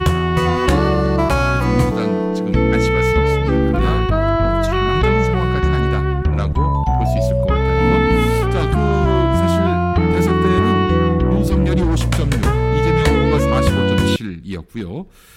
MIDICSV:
0, 0, Header, 1, 7, 480
1, 0, Start_track
1, 0, Key_signature, 2, "minor"
1, 0, Tempo, 618557
1, 48, Time_signature, 4, 2, 24, 8
1, 10988, End_track
2, 0, Start_track
2, 0, Title_t, "Alto saxophone"
2, 0, Program_c, 0, 65
2, 0, Note_on_c, 0, 66, 94
2, 1490, Note_off_c, 0, 66, 0
2, 1985, Note_on_c, 0, 69, 108
2, 2706, Note_on_c, 0, 67, 86
2, 2718, Note_off_c, 0, 69, 0
2, 2894, Note_off_c, 0, 67, 0
2, 2898, Note_on_c, 0, 65, 78
2, 2942, Note_on_c, 0, 66, 94
2, 2953, Note_off_c, 0, 65, 0
2, 3175, Note_off_c, 0, 66, 0
2, 3189, Note_on_c, 0, 64, 97
2, 3665, Note_on_c, 0, 66, 91
2, 3676, Note_off_c, 0, 64, 0
2, 3896, Note_off_c, 0, 66, 0
2, 3905, Note_on_c, 0, 69, 104
2, 4144, Note_on_c, 0, 66, 87
2, 4156, Note_off_c, 0, 69, 0
2, 5096, Note_off_c, 0, 66, 0
2, 5820, Note_on_c, 0, 69, 117
2, 6542, Note_on_c, 0, 67, 96
2, 6554, Note_off_c, 0, 69, 0
2, 6785, Note_on_c, 0, 65, 93
2, 6797, Note_off_c, 0, 67, 0
2, 7026, Note_on_c, 0, 64, 103
2, 7037, Note_off_c, 0, 65, 0
2, 7506, Note_on_c, 0, 65, 87
2, 7518, Note_off_c, 0, 64, 0
2, 7746, Note_on_c, 0, 69, 98
2, 7757, Note_off_c, 0, 65, 0
2, 7977, Note_on_c, 0, 66, 95
2, 7989, Note_off_c, 0, 69, 0
2, 8932, Note_off_c, 0, 66, 0
2, 9667, Note_on_c, 0, 69, 103
2, 10388, Note_on_c, 0, 73, 98
2, 10399, Note_off_c, 0, 69, 0
2, 10626, Note_on_c, 0, 71, 95
2, 10638, Note_off_c, 0, 73, 0
2, 10988, Note_off_c, 0, 71, 0
2, 10988, End_track
3, 0, Start_track
3, 0, Title_t, "Vibraphone"
3, 0, Program_c, 1, 11
3, 514, Note_on_c, 1, 54, 83
3, 518, Note_on_c, 1, 62, 69
3, 526, Note_on_c, 1, 64, 67
3, 532, Note_on_c, 1, 68, 65
3, 581, Note_on_c, 1, 69, 88
3, 593, Note_off_c, 1, 68, 0
3, 880, Note_off_c, 1, 54, 0
3, 882, Note_off_c, 1, 62, 0
3, 886, Note_off_c, 1, 64, 0
3, 913, Note_off_c, 1, 69, 0
3, 1235, Note_on_c, 1, 54, 68
3, 1240, Note_on_c, 1, 62, 62
3, 1247, Note_on_c, 1, 64, 55
3, 1253, Note_on_c, 1, 71, 67
3, 1925, Note_off_c, 1, 54, 0
3, 1928, Note_off_c, 1, 62, 0
3, 1931, Note_off_c, 1, 64, 0
3, 1934, Note_off_c, 1, 71, 0
3, 1957, Note_on_c, 1, 57, 67
3, 1965, Note_on_c, 1, 61, 59
3, 1972, Note_on_c, 1, 64, 66
3, 1978, Note_on_c, 1, 71, 73
3, 2148, Note_off_c, 1, 57, 0
3, 2151, Note_off_c, 1, 61, 0
3, 2155, Note_off_c, 1, 64, 0
3, 2158, Note_off_c, 1, 71, 0
3, 2680, Note_on_c, 1, 57, 66
3, 2688, Note_on_c, 1, 61, 63
3, 2694, Note_on_c, 1, 64, 69
3, 2701, Note_on_c, 1, 71, 78
3, 2869, Note_off_c, 1, 57, 0
3, 2873, Note_off_c, 1, 61, 0
3, 2876, Note_off_c, 1, 64, 0
3, 2880, Note_off_c, 1, 71, 0
3, 5085, Note_on_c, 1, 83, 64
3, 5224, Note_off_c, 1, 83, 0
3, 5236, Note_on_c, 1, 81, 63
3, 5321, Note_off_c, 1, 81, 0
3, 5326, Note_on_c, 1, 78, 72
3, 5465, Note_off_c, 1, 78, 0
3, 5473, Note_on_c, 1, 76, 75
3, 5560, Note_off_c, 1, 76, 0
3, 5564, Note_on_c, 1, 73, 76
3, 5789, Note_off_c, 1, 73, 0
3, 6033, Note_on_c, 1, 53, 65
3, 6040, Note_on_c, 1, 60, 52
3, 6046, Note_on_c, 1, 62, 58
3, 6052, Note_on_c, 1, 58, 76
3, 6340, Note_off_c, 1, 53, 0
3, 6343, Note_off_c, 1, 60, 0
3, 6346, Note_off_c, 1, 62, 0
3, 6349, Note_off_c, 1, 58, 0
3, 7713, Note_on_c, 1, 54, 66
3, 7721, Note_on_c, 1, 62, 56
3, 7726, Note_on_c, 1, 64, 55
3, 7734, Note_on_c, 1, 69, 76
3, 8404, Note_off_c, 1, 54, 0
3, 8408, Note_off_c, 1, 62, 0
3, 8410, Note_off_c, 1, 64, 0
3, 8414, Note_off_c, 1, 69, 0
3, 8436, Note_on_c, 1, 54, 62
3, 8441, Note_on_c, 1, 62, 55
3, 8448, Note_on_c, 1, 64, 62
3, 8454, Note_on_c, 1, 71, 79
3, 9125, Note_off_c, 1, 54, 0
3, 9128, Note_off_c, 1, 62, 0
3, 9131, Note_off_c, 1, 64, 0
3, 9135, Note_off_c, 1, 71, 0
3, 10118, Note_on_c, 1, 57, 61
3, 10125, Note_on_c, 1, 61, 62
3, 10129, Note_on_c, 1, 64, 61
3, 10136, Note_on_c, 1, 70, 59
3, 10186, Note_on_c, 1, 71, 70
3, 10194, Note_off_c, 1, 70, 0
3, 10807, Note_off_c, 1, 57, 0
3, 10810, Note_off_c, 1, 61, 0
3, 10812, Note_off_c, 1, 64, 0
3, 10839, Note_on_c, 1, 57, 61
3, 10840, Note_off_c, 1, 71, 0
3, 10845, Note_on_c, 1, 61, 55
3, 10851, Note_on_c, 1, 64, 59
3, 10858, Note_on_c, 1, 66, 71
3, 10988, Note_off_c, 1, 57, 0
3, 10988, Note_off_c, 1, 61, 0
3, 10988, Note_off_c, 1, 64, 0
3, 10988, Note_off_c, 1, 66, 0
3, 10988, End_track
4, 0, Start_track
4, 0, Title_t, "Tenor saxophone"
4, 0, Program_c, 2, 66
4, 281, Note_on_c, 2, 59, 78
4, 507, Note_off_c, 2, 59, 0
4, 524, Note_on_c, 2, 62, 87
4, 887, Note_off_c, 2, 62, 0
4, 914, Note_on_c, 2, 64, 95
4, 1000, Note_off_c, 2, 64, 0
4, 1009, Note_on_c, 2, 61, 102
4, 1247, Note_on_c, 2, 59, 89
4, 1258, Note_off_c, 2, 61, 0
4, 1478, Note_off_c, 2, 59, 0
4, 1483, Note_on_c, 2, 57, 78
4, 1934, Note_off_c, 2, 57, 0
4, 10988, End_track
5, 0, Start_track
5, 0, Title_t, "Fretless electric bass"
5, 0, Program_c, 3, 35
5, 47, Note_on_c, 3, 40, 100
5, 417, Note_off_c, 3, 40, 0
5, 526, Note_on_c, 3, 37, 93
5, 983, Note_off_c, 3, 37, 0
5, 1007, Note_on_c, 3, 35, 87
5, 1463, Note_off_c, 3, 35, 0
5, 1970, Note_on_c, 3, 35, 103
5, 2425, Note_off_c, 3, 35, 0
5, 2448, Note_on_c, 3, 37, 99
5, 2904, Note_off_c, 3, 37, 0
5, 2929, Note_on_c, 3, 33, 85
5, 3156, Note_off_c, 3, 33, 0
5, 3171, Note_on_c, 3, 31, 92
5, 3398, Note_off_c, 3, 31, 0
5, 3409, Note_on_c, 3, 30, 84
5, 3864, Note_off_c, 3, 30, 0
5, 3890, Note_on_c, 3, 35, 97
5, 4345, Note_off_c, 3, 35, 0
5, 4366, Note_on_c, 3, 37, 91
5, 4823, Note_off_c, 3, 37, 0
5, 4849, Note_on_c, 3, 38, 106
5, 5077, Note_off_c, 3, 38, 0
5, 5088, Note_on_c, 3, 37, 93
5, 5316, Note_off_c, 3, 37, 0
5, 5328, Note_on_c, 3, 35, 93
5, 5784, Note_off_c, 3, 35, 0
5, 5806, Note_on_c, 3, 36, 98
5, 6263, Note_off_c, 3, 36, 0
5, 6288, Note_on_c, 3, 34, 87
5, 6744, Note_off_c, 3, 34, 0
5, 6767, Note_on_c, 3, 38, 95
5, 6996, Note_off_c, 3, 38, 0
5, 7008, Note_on_c, 3, 36, 83
5, 7236, Note_off_c, 3, 36, 0
5, 7248, Note_on_c, 3, 41, 85
5, 7704, Note_off_c, 3, 41, 0
5, 7727, Note_on_c, 3, 40, 109
5, 8183, Note_off_c, 3, 40, 0
5, 8208, Note_on_c, 3, 42, 100
5, 8436, Note_off_c, 3, 42, 0
5, 8451, Note_on_c, 3, 40, 87
5, 8677, Note_off_c, 3, 40, 0
5, 8691, Note_on_c, 3, 35, 99
5, 8918, Note_off_c, 3, 35, 0
5, 8934, Note_on_c, 3, 37, 91
5, 9159, Note_off_c, 3, 37, 0
5, 9172, Note_on_c, 3, 34, 91
5, 9626, Note_off_c, 3, 34, 0
5, 9647, Note_on_c, 3, 35, 97
5, 10104, Note_off_c, 3, 35, 0
5, 10134, Note_on_c, 3, 37, 97
5, 10587, Note_off_c, 3, 37, 0
5, 10607, Note_on_c, 3, 42, 104
5, 10988, Note_off_c, 3, 42, 0
5, 10988, End_track
6, 0, Start_track
6, 0, Title_t, "Cajon"
6, 47, Note_on_c, 9, 36, 116
6, 125, Note_off_c, 9, 36, 0
6, 286, Note_on_c, 9, 36, 78
6, 364, Note_off_c, 9, 36, 0
6, 446, Note_on_c, 9, 38, 32
6, 524, Note_off_c, 9, 38, 0
6, 532, Note_on_c, 9, 38, 102
6, 610, Note_off_c, 9, 38, 0
6, 766, Note_on_c, 9, 38, 38
6, 844, Note_off_c, 9, 38, 0
6, 1006, Note_on_c, 9, 36, 91
6, 1083, Note_off_c, 9, 36, 0
6, 1247, Note_on_c, 9, 38, 29
6, 1325, Note_off_c, 9, 38, 0
6, 1391, Note_on_c, 9, 36, 87
6, 1468, Note_off_c, 9, 36, 0
6, 9319, Note_on_c, 9, 38, 67
6, 9396, Note_off_c, 9, 38, 0
6, 9408, Note_on_c, 9, 38, 97
6, 9486, Note_off_c, 9, 38, 0
6, 9558, Note_on_c, 9, 38, 98
6, 9636, Note_off_c, 9, 38, 0
6, 9647, Note_on_c, 9, 36, 112
6, 9724, Note_off_c, 9, 36, 0
6, 9801, Note_on_c, 9, 38, 34
6, 9878, Note_off_c, 9, 38, 0
6, 9890, Note_on_c, 9, 38, 42
6, 9967, Note_off_c, 9, 38, 0
6, 10129, Note_on_c, 9, 38, 100
6, 10207, Note_off_c, 9, 38, 0
6, 10275, Note_on_c, 9, 38, 31
6, 10353, Note_off_c, 9, 38, 0
6, 10363, Note_on_c, 9, 38, 40
6, 10440, Note_off_c, 9, 38, 0
6, 10607, Note_on_c, 9, 36, 90
6, 10684, Note_off_c, 9, 36, 0
6, 10849, Note_on_c, 9, 36, 85
6, 10927, Note_off_c, 9, 36, 0
6, 10988, End_track
7, 0, Start_track
7, 0, Title_t, "Muted fretless electric bass strokes"
7, 437, Note_on_c, 9, 29, 46
7, 515, Note_off_c, 9, 29, 0
7, 10988, End_track
0, 0, End_of_file